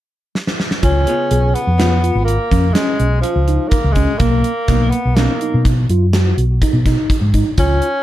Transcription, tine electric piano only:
0.83 F4
1.31 G#4
1.80 F4
2.04 F4
2.52 C#4
2.76 C#4
3.24 F4
3.48 D#4
3.96 C#4
4.21 A#3
4.70 A#3
5.17 C#4
5.42 D#4
5.90 F4
6.15 F#4
6.63 D#4
6.87 D#4
7.34 D#4
7.58 F4

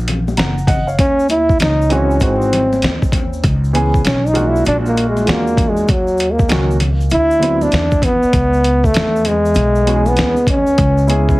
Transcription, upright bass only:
Already playing: A#1
0.38 F#1
0.99 D#2
1.60 C#2
2.21 G#1
2.83 D#2
3.44 C#2
4.05 B1
4.66 A#1
5.27 E2
5.89 D#2
6.50 C#2
7.11 D2
7.72 E2
8.23 muted upright bass stroke
8.33 C#2
8.95 E2
9.56 B1
10.17 D2
10.78 C#2

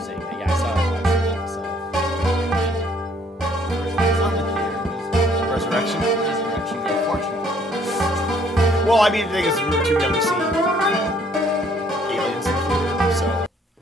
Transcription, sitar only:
Already playing: A3 G4
0.20 G4
0.48 C4
0.76 A#3
1.04 A3
1.35 G4
1.64 G4
1.93 C4
2.19 C4
2.24 A#3
2.54 A3
2.82 G4
3.41 C4
3.70 A#3
3.99 A3 G4
4.15 G4
4.28 G4
4.44 G4
4.57 G4
4.70 G4
4.85 G4
4.99 G4
5.13 A3
5.29 G4
5.58 G4
5.71 G3
5.89 G4
6.01 A3
6.15 G4
6.29 G4
6.44 G4
6.59 G4
6.74 G4
6.88 D4
7.02 G4
7.18 G4
7.44 C4
7.72 A#3
7.87 G4
8.00 C4
8.15 G4
8.28 A#3
8.57 A3
8.70 G4
8.86 G4
8.99 G4
9.15 G4
9.29 G4
9.43 A4
9.56 G4
9.71 A4
9.80 A#4 C5
9.99 G4
10.13 A4
10.26 F4
10.36 D#4 F4
10.53 F4
10.65 G4
10.81 G4
10.90 G3 A3
11.05 G4
11.19 G4
11.34 D4
11.46 G4
11.62 G4
11.76 G4
11.89 C4
12.03 G4
12.18 A#3
12.31 G4
12.45 C4
12.59 G4
12.69 A#3
12.87 G4
12.98 A3
13.15 G4
13.28 G4
13.43 G4

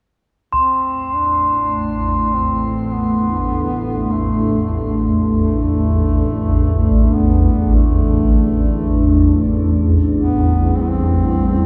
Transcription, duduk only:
0.54 C4
1.15 D4
2.34 C4
2.94 B3
4.13 A3
5.33 A3
7.14 B3
7.75 A3
10.16 B3
10.76 C4
10.81 B3
10.90 C4

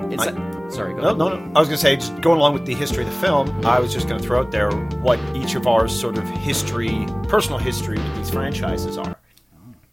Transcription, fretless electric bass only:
2.91 G1
3.46 G1
3.99 D2
4.19 G1
4.35 muted fretless electric bass stroke
4.55 D2
5.79 G1
6.35 G1
6.88 D2
7.07 G1
7.44 G1
7.96 D2
8.16 F1
8.52 G1
8.68 F1

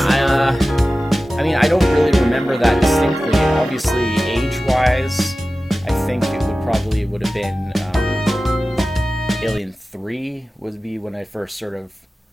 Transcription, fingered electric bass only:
Already playing: C#2
0.27 B1
0.61 C#2
0.79 G#1
1.30 E1
1.62 F1
1.80 F#1
2.13 F#1
2.64 F#1
2.82 D#2
3.33 D#2
3.84 F#1
4.36 A#1
4.68 G#1
4.86 F#1
5.38 F1
5.71 F#1
5.89 G1
6.40 F1
6.73 G1
6.92 A#1
7.43 F#1
7.75 G1
7.94 G#1
8.45 A#1
8.78 F1
8.96 A#1
9.47 B1

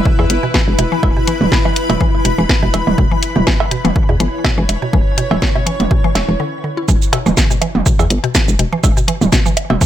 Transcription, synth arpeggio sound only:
0.06 B2
0.19 E3
0.43 B2
0.54 E3
0.79 B2
0.92 E3
1.17 B2
1.27 E3
1.52 B2
1.65 E3
1.90 B2
2.01 E3
2.25 B2
2.38 E3
2.63 B2
2.74 E3
2.98 B2
3.11 E3
3.36 B2
3.47 E3
3.71 B2
3.85 E3
4.09 B2
4.20 E3
4.44 B2
4.58 E3
4.82 B2
4.93 E3
5.18 B2
5.31 E3
5.56 B2
5.66 E3
5.91 B2
6.04 E3
6.29 E3
6.40 D3
6.64 D3
6.77 E4
6.88 E3
7.13 B2
7.26 E3
7.50 B2
7.62 E3
7.86 B2
7.99 E3
8.24 B2
8.35 E3
8.59 B2
8.73 E3
8.97 B2
9.08 E3
9.32 B2
9.46 E3
9.70 B2
9.81 E3

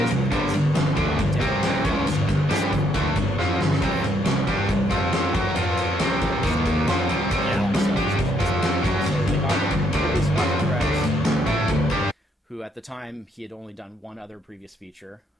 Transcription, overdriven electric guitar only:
0.10 C3 G3
0.31 G2 D3 G3
0.54 G2 D3
0.74 G2 D3
0.96 D3 A3 D4
1.18 G2 D3
1.39 C3 G3 C4
1.83 C#3 G#3 C#4
2.06 G2 D3
2.28 G2 D3
2.49 G3 D4 G4
2.72 G2 D3
2.94 D3 A3 D4
3.17 G2 D3
3.39 F3 C4 F4
3.60 G2 D3
3.82 C3 G3 C4
4.04 C3 G3
4.26 C3 G3
4.48 G3 D4 G4
4.69 C3 G3
4.90 F3 C4 F4
5.34 F#3 C#4 F#4
5.56 F3 C4 F4
6.00 C3 G3 C4
6.44 D#3 A#3 D#4
6.88 F3 C4 F4
7.09 C3 G3 C4
7.30 C3 G3 C4
7.52 C3 G3
7.74 C3 G3
7.96 G3 D4 G4
8.17 C3 G3
8.39 F3 C4 F4
8.82 F#3 C#4 F#4
9.04 G2 D3
9.27 G2 D3
9.49 G3 D4 G4
9.71 G2 D3
9.93 D3 A3 D4
10.15 G2 D3
10.36 F3 C4 F4
10.60 G2 D3
10.81 D3 A3 D4
11.02 D3 A3
11.25 D3 A3
11.46 A3 E4 A4
11.70 D3 A3
11.91 G3 D4 G4

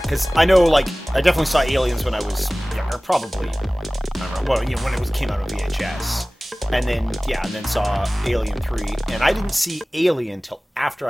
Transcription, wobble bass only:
0.04 D#1
0.61 D1
1.07 A#1
1.59 D#1
1.68 G#1
2.25 G1
3.33 G#1
4.36 G#1
4.97 G#1
5.54 G1
6.62 G#1
8.26 D#1
8.83 D1

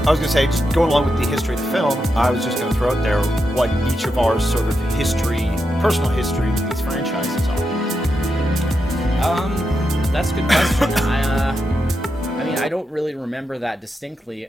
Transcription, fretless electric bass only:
0.04 A1
1.04 E1
2.71 A1
3.71 E1
4.37 A1
5.04 E1
5.23 D2
5.38 E2
6.38 B1
8.04 D2
9.04 A1
9.70 D2
10.71 A1
11.70 E1

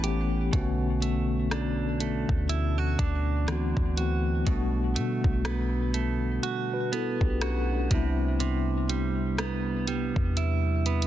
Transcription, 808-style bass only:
Already playing: A1
0.53 B1
2.29 D2
2.99 D2
3.77 D2
4.47 B1
4.96 B2
5.25 B1
7.21 B1
7.91 C2
10.16 E2

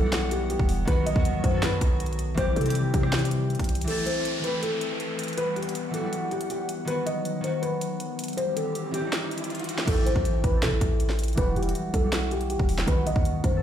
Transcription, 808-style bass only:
Already playing: B1
0.59 E1
0.88 B1
1.16 D#2
1.44 F#2
1.81 B1
2.38 C2
2.56 C3
2.94 C3
3.60 C2
9.88 A1
10.16 A1
10.44 A1
10.63 C3
10.72 A1
10.81 A1
11.38 E1
11.56 E1
11.94 B1
12.60 E1
12.88 B1
13.16 D#2
13.44 F#2

